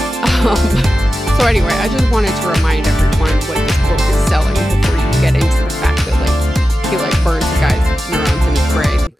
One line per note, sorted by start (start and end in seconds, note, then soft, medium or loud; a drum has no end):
0.00 0.13 A3 medium
0.00 0.12 C4 medium
0.00 0.12 F4 medium
0.00 0.80 F4 medium
0.00 0.11 A4 loud
0.00 0.80 C5 medium
0.00 0.80 D5 medium
0.00 5.37 A5 medium
0.12 0.26 A3 medium
0.12 0.26 C4 medium
0.12 0.27 F4 medium
0.12 0.27 A4 medium
0.12 tambourine soft
0.12 shaker medium
0.27 0.38 D3 loud
0.27 0.64 F3 loud
0.27 0.64 A3 loud
0.27 0.64 C4 loud
0.27 0.64 F4 loud
0.27 muted clean electric guitar stroke soft
0.27 kick loud
0.27 clap loud
0.27 closed hi-hat medium
0.27 tambourine medium
0.27 shaker medium
0.41 0.54 A3 medium
0.41 0.55 C4 medium
0.41 0.55 F4 loud
0.41 0.56 A4 loud
0.41 shaker medium
0.55 0.66 D2 medium
0.55 0.72 A3 medium
0.55 0.70 C4 medium
0.55 0.69 F4 medium
0.55 0.68 A4 medium
0.55 open hi-hat medium
0.55 tambourine medium
0.55 shaker medium
0.70 0.81 F1 loud
0.70 muted clean electric guitar stroke soft
0.70 shaker medium
0.84 1.06 G1 loud
0.84 1.31 D3 medium
0.84 1.31 G3 medium
0.84 1.06 A3 medium
0.84 1.31 A3 medium
0.84 1.05 C4 medium
0.84 0.98 D4 medium
0.84 1.31 D4 medium
0.84 5.37 G4 medium
0.84 0.98 G4 medium
0.84 9.07 A4 medium
0.84 0.97 A4 medium
0.84 1.05 C5 loud
0.84 9.07 D5 medium
0.84 kick loud
0.84 closed hi-hat medium
0.84 tambourine medium
0.84 shaker medium
0.98 muted clean electric guitar stroke soft
0.98 shaker medium
1.12 muted clean electric guitar stroke soft
1.12 open hi-hat medium
1.12 tambourine medium
1.12 shaker medium
1.27 1.38 G1 loud
1.27 1.40 A3 medium
1.27 1.48 D4 medium
1.27 1.40 D4 medium
1.27 1.41 G4 medium
1.27 1.41 A4 medium
1.27 1.48 D5 medium
1.27 tambourine soft
1.27 shaker medium
1.41 1.63 F1 loud
1.41 muted clean electric guitar stroke soft
1.41 kick loud
1.41 clap loud
1.41 closed hi-hat medium
1.41 tambourine medium
1.41 shaker medium
1.55 2.02 D3 medium
1.55 2.02 G3 medium
1.55 2.02 A3 medium
1.55 1.68 A3 soft
1.55 2.02 D4 medium
1.55 1.69 D4 medium
1.55 1.70 G4 medium
1.55 1.70 A4 medium
1.55 shaker medium
1.69 1.91 G1 medium
1.69 1.91 A3 loud
1.69 1.84 D4 loud
1.69 1.81 D4 medium
1.69 1.83 G4 loud
1.69 1.83 A4 loud
1.69 1.80 D5 medium
1.69 open hi-hat medium
1.69 tambourine medium
1.69 shaker medium
1.84 muted clean electric guitar stroke medium
1.84 tambourine soft
1.84 shaker medium
1.98 2.20 G1 loud
1.98 2.09 C4 medium
1.98 2.09 C5 medium
1.98 muted clean electric guitar stroke soft
1.98 kick loud
1.98 closed hi-hat medium
1.98 tambourine medium
1.98 shaker medium
2.12 muted clean electric guitar stroke medium
2.12 tambourine medium
2.12 shaker medium
2.26 2.64 D3 medium
2.26 2.64 G3 medium
2.26 2.42 A3 medium
2.26 2.64 A3 medium
2.26 2.64 D4 loud
2.26 2.41 D4 medium
2.26 2.40 G4 medium
2.26 2.40 A4 loud
2.26 open hi-hat medium
2.26 shaker medium
2.41 2.54 A3 medium
2.41 2.54 D4 medium
2.41 2.63 D4 medium
2.41 2.55 G4 medium
2.41 2.55 A4 medium
2.41 2.62 D5 medium
2.41 shaker medium
2.55 2.66 G2 loud
2.55 muted clean electric guitar stroke soft
2.55 kick loud
2.55 clap loud
2.55 closed hi-hat medium
2.55 tambourine medium
2.55 shaker medium
2.69 2.82 A3 medium
2.69 2.83 D4 medium
2.69 2.84 G4 medium
2.69 2.84 A4 loud
2.69 shaker medium
2.84 2.95 G1 medium
2.84 3.30 D3 medium
2.84 3.31 G3 medium
2.84 3.01 A3 medium
2.84 3.31 A3 medium
2.84 3.31 D4 loud
2.84 2.98 D4 medium
2.84 2.98 G4 medium
2.84 2.97 A4 medium
2.84 open hi-hat medium
2.84 tambourine medium
2.84 shaker medium
2.98 3.09 F1 loud
2.98 muted clean electric guitar stroke soft
2.98 shaker medium
3.12 3.34 G1 loud
3.12 3.34 A3 loud
3.12 3.27 D4 loud
3.12 3.26 G4 loud
3.12 3.26 A4 loud
3.12 kick loud
3.12 closed hi-hat medium
3.12 tambourine medium
3.12 shaker medium
3.27 3.38 C4 medium
3.27 3.37 C5 medium
3.27 muted clean electric guitar stroke soft
3.27 clap medium
3.27 shaker medium
3.41 muted clean electric guitar stroke medium
3.41 open hi-hat medium
3.41 tambourine medium
3.41 shaker medium
3.55 3.66 G1 medium
3.55 3.93 D3 medium
3.55 3.93 G3 medium
3.55 3.93 A3 medium
3.55 3.66 A3 medium
3.55 3.68 A3 medium
3.55 3.93 D4 loud
3.55 3.69 D4 medium
3.55 3.69 G4 medium
3.55 3.70 A4 medium
3.55 3.66 A4 medium
3.55 tambourine soft
3.55 shaker medium
3.69 3.98 F1 loud
3.69 3.91 C4 medium
3.69 3.91 C5 medium
3.69 muted clean electric guitar stroke soft
3.69 kick loud
3.69 clap loud
3.69 closed hi-hat medium
3.69 tambourine medium
3.69 shaker medium
3.84 3.97 A3 medium
3.84 3.97 D4 medium
3.84 3.98 G4 medium
3.84 3.99 A4 medium
3.84 shaker medium
3.98 4.20 G1 medium
3.98 4.20 A3 medium
3.98 4.09 C4 medium
3.98 4.12 D4 medium
3.98 4.12 G4 medium
3.98 4.11 A4 medium
3.98 4.09 C5 medium
3.98 open hi-hat medium
3.98 tambourine soft
3.98 shaker medium
4.12 4.59 D3 medium
4.12 4.59 G3 medium
4.12 4.59 A3 medium
4.12 4.59 D4 medium
4.12 muted clean electric guitar stroke medium
4.12 tambourine soft
4.12 shaker medium
4.27 4.48 D4 medium
4.27 4.48 D5 medium
4.27 muted clean electric guitar stroke soft
4.27 kick loud
4.27 closed hi-hat medium
4.27 tambourine medium
4.27 shaker medium
4.41 4.52 G2 loud
4.41 muted clean electric guitar stroke soft
4.41 tambourine medium
4.41 shaker medium
4.55 4.66 G2 loud
4.55 4.70 A3 medium
4.55 4.67 C4 medium
4.55 4.69 D4 medium
4.55 4.69 G4 loud
4.55 4.68 A4 medium
4.55 4.66 C5 medium
4.55 open hi-hat medium
4.55 shaker medium
4.69 4.91 G1 medium
4.69 4.83 A3 soft
4.69 4.83 D4 medium
4.69 4.84 G4 medium
4.69 4.84 A4 medium
4.69 shaker medium
4.84 5.21 D3 loud
4.84 5.21 G3 loud
4.84 5.21 A3 loud
4.84 5.21 D4 loud
4.84 muted clean electric guitar stroke soft
4.84 kick loud
4.84 clap loud
4.84 closed hi-hat medium
4.84 tambourine medium
4.84 shaker medium
4.98 5.13 G1 medium
4.98 5.11 A3 medium
4.98 5.12 D4 medium
4.98 5.12 G4 medium
4.98 5.13 A4 medium
4.98 tambourine soft
4.98 shaker medium
5.12 5.34 C2 medium
5.12 5.29 A3 medium
5.12 5.27 D4 medium
5.12 5.26 G4 medium
5.12 5.25 A4 medium
5.12 open hi-hat medium
5.12 tambourine soft
5.12 shaker medium
5.27 muted clean electric guitar stroke medium
5.27 shaker medium
5.41 5.63 D2 loud
5.41 5.88 D3 medium
5.41 5.88 F3 medium
5.41 5.63 A3 medium
5.41 5.88 A3 medium
5.41 5.55 C4 medium
5.41 5.88 C4 medium
5.41 5.63 C4 medium
5.41 5.55 F4 medium
5.41 5.54 A4 medium
5.41 5.62 C5 loud
5.41 9.07 F5 medium
5.41 7.68 C6 medium
5.41 kick loud
5.41 closed hi-hat medium
5.41 tambourine medium
5.41 shaker medium
5.55 muted clean electric guitar stroke soft
5.55 shaker medium
5.69 muted clean electric guitar stroke medium
5.69 open hi-hat medium
5.69 tambourine medium
5.69 shaker medium
5.84 5.95 D2 loud
5.84 5.97 A3 medium
5.84 5.97 C4 medium
5.84 6.05 D4 medium
5.84 5.98 F4 medium
5.84 5.98 A4 medium
5.84 6.05 D5 medium
5.84 tambourine soft
5.84 shaker medium
5.98 6.20 C2 medium
5.98 muted clean electric guitar stroke soft
5.98 kick loud
5.98 clap loud
5.98 closed hi-hat medium
5.98 tambourine medium
5.98 shaker medium
6.12 6.59 D3 medium
6.12 6.59 F3 medium
6.12 6.59 A3 medium
6.12 6.25 A3 medium
6.12 6.59 C4 medium
6.12 6.26 C4 medium
6.12 6.27 F4 medium
6.12 6.27 A4 medium
6.12 shaker medium
6.26 6.48 D2 loud
6.26 6.48 A3 loud
6.26 6.41 C4 loud
6.26 6.38 D4 medium
6.26 6.40 F4 loud
6.26 6.40 A4 medium
6.26 6.37 D5 medium
6.26 open hi-hat medium
6.26 tambourine soft
6.26 shaker medium
6.41 muted clean electric guitar stroke soft
6.41 tambourine soft
6.41 shaker medium
6.55 6.77 D2 medium
6.55 6.66 C4 medium
6.55 6.66 C5 medium
6.55 muted clean electric guitar stroke soft
6.55 kick loud
6.55 closed hi-hat medium
6.55 tambourine medium
6.55 shaker medium
6.69 muted clean electric guitar stroke soft
6.69 tambourine medium
6.69 shaker medium
6.84 7.21 D3 medium
6.84 7.21 F3 medium
6.84 6.99 A3 medium
6.84 7.21 A3 medium
6.84 6.98 C4 loud
6.84 7.21 C4 medium
6.84 6.97 F4 loud
6.84 6.97 A4 loud
6.84 open hi-hat medium
6.84 shaker medium
6.98 7.11 A3 medium
6.98 7.12 C4 medium
6.98 7.20 D4 medium
6.98 7.12 F4 medium
6.98 7.13 A4 medium
6.98 7.19 D5 medium
6.98 tambourine soft
6.98 shaker medium
7.12 7.23 D3 loud
7.12 muted clean electric guitar stroke soft
7.12 kick loud
7.12 clap loud
7.12 closed hi-hat medium
7.12 tambourine medium
7.12 shaker medium
7.27 muted clean electric guitar stroke medium
7.27 tambourine soft
7.27 shaker medium
7.41 7.52 D2 medium
7.41 7.88 D3 loud
7.41 7.88 F3 medium
7.41 7.56 A3 medium
7.41 7.88 A3 medium
7.41 7.55 C4 medium
7.41 7.88 D4 loud
7.41 7.55 F4 medium
7.41 7.54 A4 medium
7.41 open hi-hat medium
7.41 tambourine medium
7.41 shaker medium
7.55 7.66 C2 loud
7.55 7.68 A3 medium
7.55 7.69 C4 medium
7.55 7.69 F4 medium
7.55 7.70 A4 medium
7.55 shaker medium
7.69 7.91 D2 loud
7.69 7.91 A3 medium
7.69 7.84 C4 medium
7.69 7.83 F4 medium
7.69 7.83 A4 loud
7.69 9.07 D6 loud
7.69 kick loud
7.69 closed hi-hat medium
7.69 tambourine medium
7.69 shaker medium
7.84 7.95 C4 medium
7.84 7.95 C5 medium
7.84 muted clean electric guitar stroke medium
7.84 shaker medium
7.98 muted clean electric guitar stroke soft
7.98 open hi-hat medium
7.98 tambourine medium
7.98 shaker medium
8.12 8.23 D2 loud
8.12 8.50 D3 medium
8.12 8.50 F3 medium
8.12 8.50 A3 medium
8.12 8.24 A3 medium
8.12 8.25 A3 medium
8.12 8.50 C4 loud
8.12 8.26 C4 medium
8.12 8.26 F4 medium
8.12 8.27 A4 medium
8.12 8.23 A4 medium
8.12 shaker medium
8.27 8.48 C2 loud
8.27 8.48 C4 medium
8.27 8.48 C5 medium
8.27 muted clean electric guitar stroke soft
8.27 kick loud
8.27 clap loud
8.27 closed hi-hat medium
8.27 tambourine medium
8.27 shaker medium
8.41 8.54 A3 medium
8.41 8.54 C4 medium
8.41 8.55 F4 medium
8.41 8.56 A4 medium
8.41 shaker medium
8.55 8.77 D2 loud
8.55 8.77 A3 medium
8.55 8.70 C4 medium
8.55 8.67 C4 medium
8.55 8.69 F4 loud
8.55 8.68 A4 loud
8.55 8.66 C5 medium
8.55 open hi-hat medium
8.55 tambourine soft
8.55 shaker medium
8.69 9.07 D3 medium
8.69 9.07 F3 medium
8.69 9.07 A3 medium
8.69 9.07 C4 medium
8.69 muted clean electric guitar stroke soft
8.69 tambourine soft
8.69 shaker medium
8.84 9.06 D2 loud
8.84 9.05 D4 medium
8.84 9.05 D5 medium
8.84 muted clean electric guitar stroke soft
8.84 kick loud
8.84 closed hi-hat medium
8.84 tambourine medium
8.84 shaker medium
8.98 muted clean electric guitar stroke soft
8.98 tambourine medium
8.98 shaker medium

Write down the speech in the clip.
Um, so anyway, I just wanted to remind everyone what this book is selling before you get into the fact that like he like burns a guy's neurons in his brain